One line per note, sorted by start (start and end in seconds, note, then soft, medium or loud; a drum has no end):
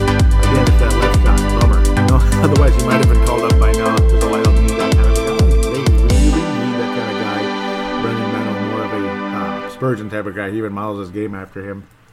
0.00 0.63 G2 medium
0.00 0.64 G3 medium
0.00 0.64 B3 medium
0.00 0.64 D4 medium
0.00 0.64 G4 medium
0.00 2.52 G4 medium
0.00 2.52 B4 medium
0.00 2.52 D5 medium
0.00 2.52 B5 medium
0.00 impact medium
0.08 0.41 G1 medium
0.08 0.40 G3 medium
0.08 0.40 B3 medium
0.08 0.40 D4 medium
0.08 0.40 B4 medium
0.08 0.40 G5 loud
0.08 closed hi-hat soft
0.19 kick loud
0.19 closed hi-hat medium
0.31 closed hi-hat soft
0.43 0.64 G1 loud
0.43 0.64 G3 medium
0.43 0.64 B3 medium
0.43 0.64 D4 medium
0.43 0.64 B4 medium
0.43 0.64 D5 loud
0.43 closed hi-hat medium
0.55 closed hi-hat soft
0.66 1.00 G1 loud
0.66 0.99 G2 medium
0.66 0.99 G3 medium
0.66 0.99 B3 medium
0.66 0.99 D4 medium
0.66 1.00 G4 medium
0.66 0.99 B4 medium
0.66 0.99 D5 loud
0.66 kick loud
0.66 closed hi-hat medium
0.79 closed hi-hat soft
0.90 closed hi-hat medium
1.01 1.23 G1 medium
1.01 2.52 G2 medium
1.01 2.53 G3 medium
1.01 1.23 G3 medium
1.01 1.23 B3 medium
1.01 2.53 B3 medium
1.01 1.23 D4 medium
1.01 2.53 D4 medium
1.01 2.53 G4 medium
1.01 1.23 B4 medium
1.01 1.23 D5 medium
1.01 closed hi-hat soft
1.14 kick loud
1.14 closed hi-hat medium
1.26 1.59 G1 medium
1.26 1.58 G3 medium
1.26 1.58 B3 medium
1.26 1.58 D4 medium
1.26 1.58 B4 medium
1.26 1.58 D5 loud
1.26 closed hi-hat soft
1.38 closed hi-hat medium
1.49 closed hi-hat soft
1.61 1.94 G1 loud
1.61 1.94 G3 loud
1.61 1.94 B3 medium
1.61 1.94 D4 medium
1.61 1.94 B4 medium
1.61 1.94 D5 loud
1.61 kick loud
1.61 closed hi-hat medium
1.73 closed hi-hat soft
1.85 closed hi-hat medium
1.97 2.30 G2 medium
1.97 2.29 G3 medium
1.97 2.29 B3 medium
1.97 2.29 D4 medium
1.97 2.29 B4 medium
1.97 2.29 G5 loud
1.97 closed hi-hat soft
2.08 kick loud
2.08 closed hi-hat medium
2.20 closed hi-hat soft
2.32 2.53 G2 loud
2.32 2.53 G3 medium
2.32 2.53 B3 medium
2.32 2.53 D4 medium
2.32 2.53 B4 medium
2.32 2.53 D5 loud
2.32 closed hi-hat medium
2.44 closed hi-hat soft
2.55 2.88 A2 medium
2.55 2.88 A3 medium
2.55 2.88 C4 medium
2.55 2.88 E4 medium
2.55 2.89 E4 medium
2.55 6.06 A4 medium
2.55 2.89 A4 medium
2.55 2.88 C5 medium
2.55 6.07 C5 medium
2.55 6.06 E5 medium
2.55 2.88 E5 loud
2.55 4.43 C6 medium
2.55 kick loud
2.55 closed hi-hat medium
2.68 closed hi-hat soft
2.79 closed hi-hat medium
2.90 4.41 A2 medium
2.90 4.42 A3 medium
2.90 3.12 A3 medium
2.90 4.42 C4 medium
2.90 3.12 C4 medium
2.90 3.12 E4 medium
2.90 4.42 E4 medium
2.90 4.42 A4 medium
2.90 3.12 C5 medium
2.90 3.12 E5 loud
2.90 closed hi-hat soft
3.03 kick loud
3.03 closed hi-hat medium
3.15 3.47 A3 medium
3.15 3.47 C4 medium
3.15 3.47 E4 medium
3.15 3.47 C5 medium
3.15 3.47 E5 medium
3.15 closed hi-hat soft
3.27 closed hi-hat medium
3.38 closed hi-hat soft
3.50 3.83 A3 loud
3.50 3.83 C4 medium
3.50 3.83 E4 medium
3.50 3.83 C5 medium
3.50 3.83 E5 loud
3.50 kick loud
3.50 closed hi-hat medium
3.62 closed hi-hat soft
3.74 closed hi-hat medium
3.86 4.18 A3 medium
3.86 4.18 C4 medium
3.86 4.18 E4 medium
3.86 4.18 C5 medium
3.86 4.18 G5 loud
3.86 closed hi-hat soft
3.97 kick loud
3.97 closed hi-hat medium
4.09 closed hi-hat soft
4.21 4.42 A3 medium
4.21 4.42 C4 medium
4.21 4.42 E4 medium
4.21 4.42 C5 medium
4.21 4.42 D5 loud
4.21 closed hi-hat medium
4.33 closed hi-hat soft
4.44 4.77 A2 medium
4.44 4.77 A3 medium
4.44 4.77 C4 medium
4.44 4.77 E4 medium
4.44 4.78 A4 medium
4.44 4.77 C5 medium
4.44 4.77 E5 loud
4.44 6.08 D6 medium
4.44 kick loud
4.44 closed hi-hat medium
4.57 closed hi-hat soft
4.68 closed hi-hat medium
4.79 5.72 A2 medium
4.79 5.72 A3 medium
4.79 5.01 A3 medium
4.79 5.01 C4 medium
4.79 5.72 C4 medium
4.79 5.01 E4 medium
4.79 5.73 E4 medium
4.79 5.73 A4 medium
4.79 5.01 C5 medium
4.79 5.01 E5 loud
4.79 closed hi-hat soft
4.92 kick loud
4.92 closed hi-hat medium
5.04 5.36 A3 medium
5.04 5.36 C4 medium
5.04 5.36 E4 medium
5.04 5.36 C5 medium
5.04 5.36 E5 medium
5.04 closed hi-hat soft
5.16 closed hi-hat medium
5.27 closed hi-hat soft
5.39 5.72 A3 loud
5.39 5.72 C4 medium
5.39 5.72 E4 medium
5.39 5.72 C5 medium
5.39 5.72 E5 loud
5.39 kick loud
5.39 closed hi-hat medium
5.51 closed hi-hat soft
5.63 closed hi-hat medium
5.74 6.07 A2 medium
5.74 6.07 A3 medium
5.74 6.07 C4 medium
5.74 6.07 E4 medium
5.74 6.08 A4 medium
5.74 closed hi-hat soft
5.86 kick loud
5.86 closed hi-hat medium
5.98 6.10 A3 medium
5.98 6.10 C4 medium
5.98 6.10 E4 medium
5.98 6.10 C5 medium
5.98 6.09 D5 loud
5.98 closed hi-hat soft
6.08 9.64 G3 medium
6.08 9.66 G3 medium
6.08 9.66 B3 medium
6.08 9.66 D4 medium
6.08 9.67 D4 medium
6.08 9.66 G4 medium
6.08 9.68 G4 medium
6.08 9.66 B4 medium
6.08 9.66 D5 medium
6.08 9.66 G5 medium
6.08 kick loud
6.08 crash medium